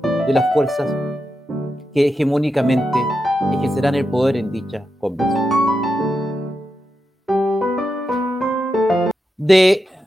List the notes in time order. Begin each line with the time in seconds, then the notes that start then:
0.03 A2 E3 C4 D5
0.19 E5
0.35 F#5
0.51 E5
0.68 D5
0.84 D3 F#3 A3
1.49 D3 F#3 A3
2.61 D3 F#3 A3 E5
2.77 F#5
2.93 B5
3.10 A5
3.25 G5
3.40 G2 D3 B3
5.19 A2 G3 C#4 G5
5.35 A5
5.51 C#6
5.67 B5
5.83 A5
5.98 D3 F#3 A3
7.28 G3 G4 G5
7.61 B3 B4 B5
7.77 D4 D5 D6
8.09 B3 B4 B5
8.40 C4 C5 C6
8.74 A3 A4 A5
8.89 F3 F4 F5
9.05 A3 A4 A5